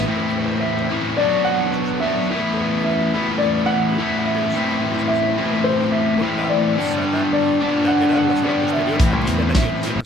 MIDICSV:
0, 0, Header, 1, 5, 480
1, 0, Start_track
1, 0, Tempo, 558140
1, 60, Time_signature, 4, 2, 24, 8
1, 8605, End_track
2, 0, Start_track
2, 0, Title_t, "Upright piano"
2, 0, Program_c, 0, 0
2, 0, Note_on_c, 0, 76, 91
2, 258, Note_off_c, 0, 76, 0
2, 518, Note_on_c, 0, 76, 77
2, 1003, Note_on_c, 0, 74, 82
2, 1026, Note_off_c, 0, 76, 0
2, 1244, Note_on_c, 0, 78, 104
2, 1261, Note_off_c, 0, 74, 0
2, 1720, Note_on_c, 0, 76, 90
2, 1749, Note_off_c, 0, 78, 0
2, 2179, Note_off_c, 0, 76, 0
2, 2445, Note_on_c, 0, 76, 74
2, 2901, Note_off_c, 0, 76, 0
2, 2906, Note_on_c, 0, 74, 83
2, 3148, Note_on_c, 0, 78, 108
2, 3174, Note_off_c, 0, 74, 0
2, 3584, Note_off_c, 0, 78, 0
2, 3597, Note_on_c, 0, 78, 60
2, 3653, Note_on_c, 0, 76, 82
2, 3662, Note_off_c, 0, 78, 0
2, 4106, Note_off_c, 0, 76, 0
2, 4366, Note_on_c, 0, 76, 85
2, 4822, Note_off_c, 0, 76, 0
2, 4851, Note_on_c, 0, 72, 86
2, 5081, Note_off_c, 0, 72, 0
2, 5089, Note_on_c, 0, 76, 94
2, 5584, Note_on_c, 0, 74, 77
2, 5592, Note_off_c, 0, 76, 0
2, 6030, Note_off_c, 0, 74, 0
2, 6301, Note_on_c, 0, 74, 74
2, 6776, Note_on_c, 0, 78, 99
2, 6797, Note_off_c, 0, 74, 0
2, 7016, Note_off_c, 0, 78, 0
2, 7029, Note_on_c, 0, 78, 100
2, 7472, Note_off_c, 0, 78, 0
2, 7506, Note_on_c, 0, 76, 78
2, 7950, Note_off_c, 0, 76, 0
2, 8230, Note_on_c, 0, 76, 79
2, 8605, Note_off_c, 0, 76, 0
2, 8605, End_track
3, 0, Start_track
3, 0, Title_t, "Distorted electric guitar"
3, 0, Program_c, 1, 30
3, 47, Note_on_c, 1, 45, 69
3, 58, Note_on_c, 1, 52, 78
3, 62, Note_on_c, 1, 57, 82
3, 65, Note_on_c, 1, 60, 82
3, 70, Note_on_c, 1, 64, 93
3, 760, Note_off_c, 1, 64, 0
3, 761, Note_off_c, 1, 45, 0
3, 767, Note_off_c, 1, 52, 0
3, 770, Note_off_c, 1, 60, 0
3, 770, Note_on_c, 1, 64, 75
3, 780, Note_off_c, 1, 57, 0
3, 780, Note_on_c, 1, 60, 73
3, 783, Note_on_c, 1, 57, 66
3, 789, Note_on_c, 1, 52, 62
3, 794, Note_on_c, 1, 45, 57
3, 1003, Note_off_c, 1, 64, 0
3, 1007, Note_off_c, 1, 45, 0
3, 1007, Note_off_c, 1, 60, 0
3, 1010, Note_on_c, 1, 47, 82
3, 1012, Note_off_c, 1, 52, 0
3, 1017, Note_on_c, 1, 54, 85
3, 1023, Note_off_c, 1, 57, 0
3, 1026, Note_on_c, 1, 59, 80
3, 1029, Note_on_c, 1, 62, 81
3, 1037, Note_on_c, 1, 66, 80
3, 1724, Note_off_c, 1, 47, 0
3, 1727, Note_off_c, 1, 54, 0
3, 1729, Note_off_c, 1, 66, 0
3, 1732, Note_off_c, 1, 59, 0
3, 1733, Note_off_c, 1, 62, 0
3, 1739, Note_on_c, 1, 66, 72
3, 1746, Note_on_c, 1, 62, 67
3, 1752, Note_on_c, 1, 59, 70
3, 1757, Note_on_c, 1, 54, 72
3, 1763, Note_on_c, 1, 47, 60
3, 1968, Note_off_c, 1, 66, 0
3, 1971, Note_off_c, 1, 62, 0
3, 1974, Note_off_c, 1, 59, 0
3, 1976, Note_off_c, 1, 54, 0
3, 1979, Note_on_c, 1, 52, 79
3, 1980, Note_off_c, 1, 47, 0
3, 1988, Note_on_c, 1, 57, 82
3, 1994, Note_on_c, 1, 59, 88
3, 2001, Note_on_c, 1, 64, 87
3, 2696, Note_off_c, 1, 59, 0
3, 2696, Note_off_c, 1, 64, 0
3, 2699, Note_on_c, 1, 64, 73
3, 2710, Note_on_c, 1, 59, 67
3, 2715, Note_off_c, 1, 57, 0
3, 2718, Note_on_c, 1, 57, 58
3, 2719, Note_off_c, 1, 52, 0
3, 2722, Note_on_c, 1, 52, 59
3, 3409, Note_off_c, 1, 64, 0
3, 3411, Note_off_c, 1, 52, 0
3, 3414, Note_off_c, 1, 59, 0
3, 3418, Note_off_c, 1, 57, 0
3, 3421, Note_on_c, 1, 52, 71
3, 3427, Note_on_c, 1, 57, 79
3, 3434, Note_on_c, 1, 59, 74
3, 3444, Note_on_c, 1, 64, 78
3, 3890, Note_off_c, 1, 52, 0
3, 3892, Note_off_c, 1, 57, 0
3, 3896, Note_off_c, 1, 59, 0
3, 3901, Note_off_c, 1, 64, 0
3, 3904, Note_on_c, 1, 45, 85
3, 3910, Note_on_c, 1, 52, 83
3, 3914, Note_on_c, 1, 57, 84
3, 3919, Note_on_c, 1, 60, 84
3, 3925, Note_on_c, 1, 64, 90
3, 4610, Note_off_c, 1, 64, 0
3, 4611, Note_off_c, 1, 45, 0
3, 4613, Note_off_c, 1, 60, 0
3, 4614, Note_off_c, 1, 52, 0
3, 4616, Note_off_c, 1, 57, 0
3, 4620, Note_on_c, 1, 64, 76
3, 4623, Note_on_c, 1, 60, 65
3, 4632, Note_on_c, 1, 57, 66
3, 4633, Note_on_c, 1, 52, 61
3, 4641, Note_on_c, 1, 45, 55
3, 5328, Note_off_c, 1, 64, 0
3, 5330, Note_off_c, 1, 60, 0
3, 5332, Note_off_c, 1, 45, 0
3, 5334, Note_off_c, 1, 57, 0
3, 5335, Note_off_c, 1, 52, 0
3, 5342, Note_on_c, 1, 45, 69
3, 5345, Note_on_c, 1, 52, 73
3, 5352, Note_on_c, 1, 57, 72
3, 5356, Note_on_c, 1, 60, 71
3, 5362, Note_on_c, 1, 64, 76
3, 5809, Note_off_c, 1, 45, 0
3, 5810, Note_off_c, 1, 52, 0
3, 5814, Note_off_c, 1, 57, 0
3, 5816, Note_off_c, 1, 60, 0
3, 5819, Note_off_c, 1, 64, 0
3, 5823, Note_on_c, 1, 43, 79
3, 5828, Note_on_c, 1, 50, 73
3, 5835, Note_on_c, 1, 55, 84
3, 5839, Note_on_c, 1, 59, 80
3, 5844, Note_on_c, 1, 62, 92
3, 6526, Note_off_c, 1, 62, 0
3, 6529, Note_off_c, 1, 43, 0
3, 6531, Note_off_c, 1, 50, 0
3, 6534, Note_off_c, 1, 59, 0
3, 6535, Note_off_c, 1, 55, 0
3, 6537, Note_on_c, 1, 62, 75
3, 6544, Note_on_c, 1, 59, 70
3, 6546, Note_on_c, 1, 55, 60
3, 6555, Note_on_c, 1, 50, 63
3, 6561, Note_on_c, 1, 43, 63
3, 7244, Note_off_c, 1, 43, 0
3, 7245, Note_off_c, 1, 62, 0
3, 7248, Note_off_c, 1, 59, 0
3, 7249, Note_off_c, 1, 55, 0
3, 7250, Note_off_c, 1, 50, 0
3, 7254, Note_on_c, 1, 43, 71
3, 7260, Note_on_c, 1, 50, 70
3, 7265, Note_on_c, 1, 55, 74
3, 7271, Note_on_c, 1, 59, 73
3, 7277, Note_on_c, 1, 62, 72
3, 7723, Note_off_c, 1, 43, 0
3, 7726, Note_off_c, 1, 50, 0
3, 7729, Note_off_c, 1, 55, 0
3, 7730, Note_on_c, 1, 45, 82
3, 7731, Note_off_c, 1, 59, 0
3, 7734, Note_off_c, 1, 62, 0
3, 7734, Note_on_c, 1, 52, 76
3, 7738, Note_on_c, 1, 57, 80
3, 7746, Note_on_c, 1, 60, 85
3, 7749, Note_on_c, 1, 64, 90
3, 8440, Note_off_c, 1, 45, 0
3, 8442, Note_off_c, 1, 52, 0
3, 8444, Note_off_c, 1, 64, 0
3, 8446, Note_off_c, 1, 60, 0
3, 8454, Note_on_c, 1, 64, 74
3, 8456, Note_on_c, 1, 60, 65
3, 8461, Note_off_c, 1, 57, 0
3, 8464, Note_on_c, 1, 57, 63
3, 8467, Note_on_c, 1, 52, 62
3, 8473, Note_on_c, 1, 45, 55
3, 8605, Note_off_c, 1, 45, 0
3, 8605, Note_off_c, 1, 52, 0
3, 8605, Note_off_c, 1, 57, 0
3, 8605, Note_off_c, 1, 60, 0
3, 8605, Note_off_c, 1, 64, 0
3, 8605, End_track
4, 0, Start_track
4, 0, Title_t, "Fingered electric bass"
4, 0, Program_c, 2, 33
4, 7736, Note_on_c, 2, 33, 86
4, 7850, Note_off_c, 2, 33, 0
4, 7850, Note_on_c, 2, 36, 76
4, 7959, Note_off_c, 2, 36, 0
4, 7979, Note_on_c, 2, 40, 73
4, 8188, Note_off_c, 2, 40, 0
4, 8562, Note_on_c, 2, 33, 75
4, 8605, Note_off_c, 2, 33, 0
4, 8605, End_track
5, 0, Start_track
5, 0, Title_t, "Drums"
5, 7736, Note_on_c, 9, 42, 87
5, 7737, Note_on_c, 9, 36, 105
5, 7822, Note_off_c, 9, 42, 0
5, 7823, Note_off_c, 9, 36, 0
5, 7974, Note_on_c, 9, 42, 66
5, 8060, Note_off_c, 9, 42, 0
5, 8210, Note_on_c, 9, 42, 80
5, 8211, Note_on_c, 9, 38, 93
5, 8214, Note_on_c, 9, 36, 96
5, 8296, Note_off_c, 9, 42, 0
5, 8297, Note_off_c, 9, 38, 0
5, 8300, Note_off_c, 9, 36, 0
5, 8454, Note_on_c, 9, 42, 60
5, 8540, Note_off_c, 9, 42, 0
5, 8605, End_track
0, 0, End_of_file